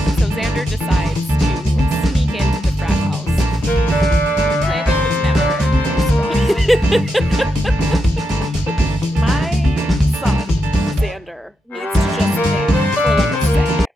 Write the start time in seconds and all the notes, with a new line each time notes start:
Already playing: D3
0.06 kick, snare, closed hi-hat, shekere
0.17 G1 E3, kick, closed hi-hat, shekere
0.30 A#3 D4 A4, closed hi-hat, high conga, shekere
0.41 G1 E3 A#3 D4 A4, snare, closed hi-hat, high conga, shekere
0.55 D3, snare, closed hi-hat, shekere
0.66 G1, closed hi-hat, shekere
0.80 E3 A#3 D4 A4, shekere
0.91 G1 E3 A#3 D4 A4, kick, snare, open hi-hat, high conga, low conga, shekere
1.04 snare, shekere
1.15 E3, closed hi-hat, shekere
1.28 D2 A#3 D4 A4, closed hi-hat, shekere
1.39 A#1 D3 E3 A#3, kick, snare, closed hi-hat, high conga, shekere
1.43 D4 A4
1.52 snare, shekere
1.64 D2, closed hi-hat, high conga, shekere
1.78 C3 A#3 D4 A4, kick, closed hi-hat, shekere
1.91 E3 A#3 D4 A4, closed hi-hat, high conga, low conga, shekere
2.03 kick, snare, shekere
2.14 D2, kick, closed hi-hat, shekere
2.27 A#3 D4 A4, muted fingered electric bass stroke, closed hi-hat, high conga, shekere
2.39 C2 E3 G3 A#3 D4 A4, snare, closed hi-hat, high conga, shekere
2.52 snare, closed hi-hat
2.64 G1, muted clean electric guitar stroke, kick, snare, closed hi-hat, shekere
2.77 A#3 D4 A4, closed hi-hat, shekere
2.88 G2 E3 A#3 D4 A4, kick, open hi-hat, high conga, low conga, shekere
3.01 D3, closed hi-hat, shekere
3.12 closed hi-hat, shekere
3.26 E1 E3 A#3 D4 A4, shekere
3.38 A#1 E3 A#3 D4 A4, kick, snare, closed hi-hat, high conga, shekere
3.52 snare
3.63 A1 A#2 D3, closed hi-hat, high conga, shekere
3.67 A#3 A#4
3.76 A#3 D4 A4, kick, shekere
3.87 G1 D3 E3 A#3 D4 A4, muted clean electric guitar stroke, open hi-hat, low conga, shekere
3.92 D4 D5
4.01 kick, snare, closed hi-hat, shekere
4.11 G1 E3, kick, closed hi-hat, shekere
4.25 A#3 D4 A4, closed hi-hat, shekere
4.36 G1 E3 A#3 D4 A4, snare, closed hi-hat, high conga, shekere
4.50 D3, snare, closed hi-hat, shekere
4.61 G1 E3 E4 E5, closed hi-hat, shekere
4.75 E3 A#3 D4, shekere
4.86 G1 C3 E3 A#3 D4 A4 C5, kick, open hi-hat, high conga, low conga, shekere
4.90 C4
5.00 shekere
5.10 E3, closed hi-hat, shekere
5.23 D2 A#3 A4, closed hi-hat, shekere
5.34 A#1 D3 E3 A#3 D4 A4 D5, kick, snare, closed hi-hat, high conga, shekere
5.39 D4
5.49 snare, shekere
5.59 D2 C3 C4 C5, closed hi-hat, high conga, shekere
5.73 C3 A#3 D4 A4, kick, closed hi-hat, shekere
5.85 E3 A#3 D4 A4, closed hi-hat, low conga, shekere
5.96 D3, kick, snare, high conga, shekere
6.08 D2 A#2 A#3 A#4, kick, closed hi-hat, shekere
6.23 A#3 D4 A4, muted fingered electric bass stroke, closed hi-hat, high conga, shekere
6.32 C2 E3 G3 A#3 D4 A4, closed hi-hat, high conga, shekere
6.47 snare, closed hi-hat
6.57 G1, muted clean electric guitar stroke, kick, closed hi-hat, shekere
6.71 A#3 A4, closed hi-hat, shekere
6.82 G2 E3 A#3 D4 A4, kick, open hi-hat, high conga, low conga, shekere
6.94 D3, closed hi-hat, shekere
7.08 closed hi-hat, shekere
7.19 E1 E3 A#3 D4 A4, shekere
7.31 E3 A#3 D4 A4, kick, snare, closed hi-hat, high conga, shekere
7.44 G1, shekere
7.55 D3, closed hi-hat, high conga, shekere
7.68 G1 A#3 D4 A4, kick, shekere
7.79 D3 E3 A#3 D4 A4, snare, open hi-hat, low conga, shekere
7.93 muted fingered electric bass stroke, kick, snare, closed hi-hat
8.04 G1 E3, kick, closed hi-hat, shekere
8.17 A#3 D4 A4, snare, closed hi-hat, shekere
8.29 G1 E3 A#3 D4 A4, snare, closed hi-hat, high conga, shekere
8.42 D3, snare, closed hi-hat
8.54 G1, snare, closed hi-hat, shekere
8.66 E3 A#3 D4 A4, shekere
8.78 G1 E3 A#3 D4 A4, kick, open hi-hat, high conga, low conga, shekere
8.92 shekere
9.02 E3, closed hi-hat, shekere
9.15 D2 A#3 D4 A4, closed hi-hat, high conga, shekere
9.26 A#1 D3 E3 A#3 D4 A4, kick, snare, closed hi-hat, high conga, shekere
9.40 snare, low conga, shekere
9.51 D2, closed hi-hat, high conga, shekere
9.64 C3 D4 A4, muted clean electric guitar stroke, kick, closed hi-hat, shekere
9.76 E3 A#3 D4 A4, closed hi-hat, low conga, shekere
9.89 D3, kick, snare, high conga, shekere
10.00 D2, kick, closed hi-hat, shekere
10.13 A#3 D4 A4, muted fingered electric bass stroke, closed hi-hat, shekere
10.25 C2 E3 G3 A#3 D4 A4, snare, closed hi-hat, high conga, shekere
10.38 snare, closed hi-hat, shekere
10.49 G1 E3, kick, closed hi-hat, shekere
10.62 A#3 D4 A4, closed hi-hat, shekere
10.73 G2 E3 A#3 D4 A4, kick, open hi-hat, high conga, low conga, shekere
10.86 D3, snare, closed hi-hat, shekere
10.97 kick, crash
11.71 G2 G3 G4
11.95 G2 E3 A#3 D4, muted clean electric guitar stroke, kick, crash, shekere
12.08 A#3 D4 A4, snare, closed hi-hat, shekere
12.20 G2 E3 G3 A#3 D4 A4, snare, closed hi-hat, high conga, shekere
12.32 A#2 E3, closed hi-hat, shekere
12.36 A#3 A#4
12.44 G2 D3, closed hi-hat, shekere
12.56 A#3 D4 A4, muted fingered electric bass stroke, shekere
12.67 G2 D3 E3 A#3 D4 A4, kick, open hi-hat, high conga, low conga, shekere
12.72 C3 C4 C5
12.81 shekere
12.92 D4, muted clean electric guitar stroke, closed hi-hat, shekere
12.96 D3 D5
13.06 D2 D4 A4, closed hi-hat, high conga, shekere
13.17 A#2 E3 D4 A4, kick, snare, closed hi-hat, high conga, shekere
13.30 C3 C4 C5, snare, shekere
13.35 C3
13.41 D2 A#2 A#3, closed hi-hat, high conga, shekere
13.47 A#4
13.55 D3 A#3 D4 A4, kick, closed hi-hat, shekere
13.66 E3 A#3 D4 A4, closed hi-hat, low conga, shekere
13.79 kick, snare, shekere